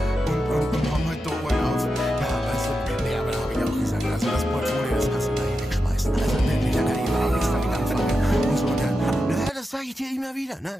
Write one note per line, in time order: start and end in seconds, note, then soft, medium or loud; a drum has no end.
0.00 0.23 F#1 medium
0.00 0.11 A3 medium
0.00 0.11 E4 medium
0.00 0.11 F#4 medium
0.00 0.11 C#5 medium
0.16 0.27 G#3 medium
0.16 0.27 C#4 medium
0.16 0.27 E4 medium
0.16 0.27 B4 medium
0.27 0.91 B1 medium
0.27 0.83 F#3 medium
0.27 0.84 B3 medium
0.27 0.83 D#4 medium
0.27 0.83 A4 medium
0.27 kick soft
0.27 ride medium
0.49 0.60 A3 medium
0.49 0.60 C#4 soft
0.49 0.60 D#4 medium
0.49 0.60 F#4 medium
0.60 hi-hat pedal medium
0.72 snare medium
0.83 snare medium
0.94 1.46 E2 medium
0.94 kick medium
0.94 crash medium
1.28 1.39 D#3 medium
1.28 1.39 G#3 medium
1.28 1.39 B3 medium
1.28 1.39 F#4 medium
1.28 hi-hat pedal medium
1.28 ride medium
1.49 1.61 D#2 medium
1.49 1.82 E3 medium
1.49 1.94 G#3 medium
1.49 1.94 B3 soft
1.49 1.83 B3 medium
1.49 1.94 D#4 medium
1.49 1.83 D#4 medium
1.49 1.94 F#4 medium
1.49 1.83 G#4 medium
1.49 kick medium
1.49 ride medium
1.61 2.26 B1 medium
1.85 1.97 G#3 medium
1.85 1.97 D#4 medium
1.85 1.96 E4 medium
1.85 1.97 B4 medium
1.96 2.17 B3 medium
1.96 2.17 E4 medium
1.96 2.17 G#4 medium
1.96 2.18 D#5 medium
1.96 cross-stick medium
1.96 hi-hat pedal medium
1.96 ride medium
2.17 2.87 B3 medium
2.17 2.87 E4 medium
2.17 2.88 G4 medium
2.17 2.88 C#5 medium
2.17 ride soft
2.29 2.82 A1 medium
2.29 kick soft
2.29 ride medium
2.42 snare soft
2.53 snare soft
2.64 hi-hat pedal medium
2.64 ride medium
2.85 2.97 G#1 medium
2.85 2.98 G3 medium
2.85 2.99 C#4 medium
2.85 2.99 E4 medium
2.85 2.99 B4 medium
2.85 ride soft
2.98 3.41 E1 medium
2.98 3.56 G3 medium
2.98 3.56 C#4 medium
2.98 3.56 E4 medium
2.98 3.56 A4 medium
2.98 kick soft
2.98 ride medium
3.33 cross-stick medium
3.33 hi-hat pedal medium
3.33 ride medium
3.44 3.54 A1 medium
3.54 3.65 G1 medium
3.54 3.65 A#3 medium
3.54 3.66 C4 medium
3.54 3.66 D#4 medium
3.54 3.66 F4 medium
3.54 ride soft
3.66 4.18 G#1 medium
3.66 kick soft
3.66 ride medium
4.00 4.13 D#3 medium
4.00 4.13 G#3 medium
4.00 4.13 C4 medium
4.00 4.13 G4 medium
4.00 hi-hat pedal medium
4.00 ride medium
4.22 4.56 D#4 medium
4.22 4.56 G#4 medium
4.22 muted upright bass stroke soft
4.22 snare medium
4.22 ride medium
4.26 4.56 F3 medium
4.26 4.56 C4 medium
4.34 4.99 D#2 medium
4.61 4.84 G#3 medium
4.61 4.84 D#4 medium
4.61 4.84 F4 medium
4.61 4.84 C5 loud
4.68 cross-stick medium
4.68 snare soft
4.68 hi-hat pedal medium
4.68 ride medium
4.84 4.92 G4 medium
4.90 5.01 A3 medium
4.90 5.02 C#4 medium
4.90 5.02 D#4 medium
4.90 5.02 G#4 medium
4.90 kick soft
4.96 5.61 F#3 medium
4.96 5.61 C#4 medium
4.96 5.61 D#4 medium
4.96 5.61 G#4 medium
5.02 5.67 B1 medium
5.02 kick soft
5.02 ride medium
5.37 hi-hat pedal soft
5.37 ride medium
5.58 ride medium
5.71 6.36 F#1 medium
5.71 kick soft
6.05 6.25 A3 soft
6.05 6.25 C#4 soft
6.05 6.25 D#4 soft
6.05 6.25 G#4 soft
6.05 hi-hat pedal medium
6.17 snare medium
6.27 6.59 D#3 medium
6.27 6.59 F#3 medium
6.27 6.59 G#3 medium
6.27 6.59 B3 medium
6.27 snare medium
6.39 6.72 G#1 medium
6.39 kick medium
6.39 crash medium
6.61 6.72 F#3 medium
6.61 6.72 G#3 medium
6.61 6.72 B3 medium
6.61 6.73 D#4 medium
6.73 6.93 A1 medium
6.73 6.93 E3 medium
6.73 6.94 F#3 medium
6.73 6.92 G#3 medium
6.73 6.93 G#3 soft
6.73 6.93 B3 medium
6.73 6.93 D#4 soft
6.73 6.94 E4 medium
6.73 6.94 F#4 medium
6.73 kick soft
6.73 hi-hat pedal medium
6.73 ride medium
6.93 7.07 D#3 medium
6.93 7.07 G#3 medium
6.93 7.06 B3 medium
6.93 7.07 F#4 medium
6.93 muted upright bass stroke soft
6.93 ride soft
7.06 7.40 B1 medium
7.06 7.27 F#3 medium
7.06 7.27 B3 medium
7.06 7.29 D#4 medium
7.06 7.29 G#4 loud
7.06 kick soft
7.06 snare soft
7.06 ride medium
7.28 7.62 F#3 medium
7.28 7.62 G#3 medium
7.28 7.62 B3 medium
7.28 7.63 E4 medium
7.28 kick medium
7.41 7.74 A1 medium
7.41 kick soft
7.41 hi-hat pedal medium
7.41 ride medium
7.62 7.74 F#3 medium
7.62 7.75 G#3 medium
7.62 7.74 B3 medium
7.62 7.75 D#4 medium
7.62 ride soft
7.75 8.08 G#1 medium
7.75 8.44 F#3 medium
7.75 8.98 G#3 medium
7.75 9.00 B3 medium
7.75 9.00 D4 loud
7.75 kick soft
7.75 ride medium
7.97 8.09 F#3 medium
7.97 8.09 G#3 medium
7.97 8.09 B3 medium
7.97 8.09 D4 medium
7.97 8.09 F#4 medium
7.97 snare soft
7.97 ride soft
8.09 8.42 F#1 medium
8.09 kick soft
8.09 hi-hat pedal medium
8.09 ride medium
8.32 8.43 D3 medium
8.32 8.43 G#3 medium
8.32 8.43 B3 medium
8.32 8.43 C#4 medium
8.32 8.44 G#4 medium
8.32 snare medium
8.43 8.77 G#1 medium
8.43 kick soft
8.43 ride medium
8.55 snare soft
8.66 snare soft
8.78 9.11 B1 medium
8.78 kick soft
8.78 hi-hat pedal medium
8.78 ride medium
8.99 9.31 E3 medium
8.99 9.31 G#3 medium
8.99 9.31 A3 medium
8.99 9.31 C#4 medium
9.12 9.45 F#1 medium
9.12 kick soft
9.12 ride medium
9.34 9.46 G#3 medium
9.34 9.44 A3 medium
9.34 9.44 C#4 medium
9.34 9.46 E4 medium
9.45 9.49 E3 medium
9.45 9.49 A3 medium
9.45 9.49 C#4 medium
9.45 9.49 F#4 loud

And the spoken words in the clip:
Und, und, und haben halt da einen auf, ja, weißt du, nee, aber da habe ich auch gesagt, also das Portfolio, das kannst du gleich wegschmeißen. Also wirklich, da kann ich überhaupt nichts damit anfangen und so. Und dann, naja, das sage ich dir immer wieder, ne?